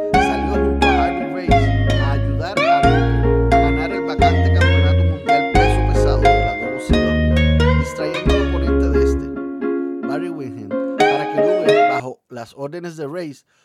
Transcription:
Already playing: ukulele D#4 G#4 D#5
0.13 upright bass C#2, ukulele C#4 F4 G#4 C#5, resonator guitar played with a steel bar G#5
0.54 ukulele C#4 F4 G#4 C#5
0.81 ukulele C#4 F4 G#4 C#5, resonator guitar played with a steel bar F5
1.20 ukulele C#4 F4 C#5
1.47 upright bass G#1, ukulele C#4 F4 G#4 C#5, resonator guitar played with a steel bar D#5
1.87 ukulele C#4 F4 C#5, resonator guitar played with a steel bar C#5
2.55 ukulele C#4 F4 C#5, resonator guitar played with a steel bar F5
2.83 upright bass A#1, ukulele C#4 F4 G#4 A#4, resonator guitar played with a steel bar G#5
3.23 ukulele C#4 F4 G#4 A#4
3.51 ukulele C#4 F4 G#4 A#4, resonator guitar played with a steel bar F5
3.91 ukulele C#4 F4 A#4
4.18 upright bass F2, ukulele C#4 F4 G#4 A#4, resonator guitar played with a steel bar D#5
4.59 ukulele C#4 F4 A#4, resonator guitar played with a steel bar C#5
5.26 ukulele C#4 F4 A#4, resonator guitar played with a steel bar F5
5.54 upright bass G#1, ukulele D#4 F#4 G#4 C5, resonator guitar played with a steel bar G#5
5.95 ukulele D#4 F#4 G#4 C5
6.22 ukulele D#4 F#4 G#4 C5, resonator guitar played with a steel bar F5
6.63 ukulele D#4 F#4 C5
6.89 upright bass D#2, ukulele D#4 F#4 G#4 C5, resonator guitar played with a steel bar D#5
7.31 ukulele D#4 F#4 C5
7.37 resonator guitar played with a steel bar C#5
7.60 resonator guitar played with a steel bar C5
7.99 ukulele D#4 F#4 C5
8.14 resonator guitar played with a steel bar D#5
8.26 upright bass C#2, ukulele C#4 F4 G#4, resonator guitar played with a steel bar C#5
8.67 ukulele C#4 F4 G#4
8.94 ukulele C#4 F4 G#4
9.36 ukulele C#4 F4
9.61 ukulele C#4 F4 G#4
10.03 ukulele C#4 F4
10.71 ukulele C#4 F4 C5
10.98 ukulele D#4 G#4 C#5 D#5, resonator guitar played with a steel bar G#5
11.37 ukulele D#4 G#4 C#5 D#5
11.52 resonator guitar played with a steel bar F#5
11.65 ukulele D#4 G#4 C#5 D#5, resonator guitar played with a steel bar F5

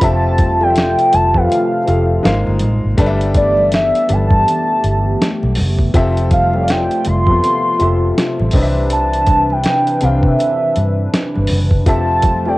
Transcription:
Already playing: analog synth pad C3
0.01 fingered electric bass F1, grand piano F3 C4 G4 A4 E5, analog synth pad F3 A3 F4, soft synth lead A5, kick, closed hi-hat, muted conga
0.38 kick, closed hi-hat, muted conga, high conga
0.61 grand piano F3 C4 G4 A4 D5, soft synth lead G5, high conga
0.70 grand piano E5
0.76 snare, closed hi-hat, muted conga
0.99 closed hi-hat
1.13 fingered electric bass F1, soft synth lead A5, closed hi-hat, muted conga, high conga, low conga
1.34 fingered electric bass F2, grand piano F3 C4 G4 A4 B4, soft synth lead F5, kick
1.50 closed hi-hat, muted conga, low conga
1.86 fingered electric bass F1, grand piano F3 C4 G4 A4 F5, closed hi-hat
2.23 fingered electric bass G#1, grand piano G#3 D#4 A#4 C5 F5, analog synth pad G#3 A#3 F4, snare, closed hi-hat, muted conga
2.47 fingered electric bass G1, high conga
2.59 fingered electric bass A1, closed hi-hat, muted conga, high conga, low conga
2.85 fingered electric bass G#1
2.97 fingered electric bass G1, analog synth pad E3 A3 B3 G4, grand piano G3 D4 A4 B4 D5, kick, closed hi-hat
3.06 grand piano E5
3.21 closed hi-hat
3.35 soft synth lead D5, kick, closed hi-hat, muted conga, high conga
3.57 high conga
3.72 soft synth lead E5, snare, closed hi-hat, muted conga
3.95 closed hi-hat
4.09 fingered electric bass G1, grand piano G3 D4 A4 B4 E5, closed hi-hat, high conga, low conga
4.13 soft synth lead A5
4.31 fingered electric bass G2, kick
4.46 closed hi-hat, low conga
4.84 fingered electric bass G1, closed hi-hat
5.22 snare, closed hi-hat
5.43 fingered electric bass B1, high conga
5.55 fingered electric bass F#1, open hi-hat, muted conga, high conga, low conga
5.79 kick
5.94 fingered electric bass F1, analog synth pad C3 F3 F4, grand piano F3 C4 G4 A4 E5, kick, closed hi-hat
6.17 closed hi-hat
6.31 soft synth lead F5, kick, closed hi-hat, muted conga, high conga
6.53 grand piano F3 C4 G4 A4 C#5, high conga
6.63 grand piano D5
6.68 soft synth lead G5, snare, closed hi-hat
6.91 closed hi-hat
7.05 fingered electric bass F1, soft synth lead C6, closed hi-hat, muted conga, high conga, low conga
7.27 fingered electric bass F2, grand piano F3 B3 C4 G4 A4, kick
7.43 closed hi-hat, muted conga, low conga
7.79 fingered electric bass F1, grand piano F3 C4 G4 A4 E5, closed hi-hat, muted conga
8.18 snare, closed hi-hat
8.39 fingered electric bass A1, high conga
8.51 fingered electric bass C2, grand piano C3 C4 D4, analog synth pad E3 D4 B4, kick, open hi-hat, muted conga, high conga, low conga
8.55 grand piano B4 D#5
8.62 grand piano E5
8.90 soft synth lead A5, closed hi-hat, muted conga
9.13 closed hi-hat
9.27 kick, closed hi-hat, muted conga, high conga
9.50 soft synth lead G5, high conga
9.64 snare, closed hi-hat, muted conga
9.87 closed hi-hat
10.01 fingered electric bass C2, grand piano C3 C4 D4 B4 G5, soft synth lead F5, closed hi-hat, high conga, low conga
10.23 fingered electric bass C3, soft synth lead E5, kick
10.39 closed hi-hat, muted conga, low conga
10.76 fingered electric bass G2, closed hi-hat
11.14 snare, closed hi-hat
11.35 fingered electric bass G1, high conga
11.47 fingered electric bass F#1, open hi-hat, muted conga, high conga, low conga
11.71 kick
11.86 fingered electric bass F1, analog synth pad F3 A3 F4, grand piano F3 C4 G4 A4 E5, soft synth lead A5, kick, closed hi-hat, muted conga
12.23 kick, closed hi-hat, high conga
12.45 grand piano F3 C4 G4 A4 D5, soft synth lead G5, high conga

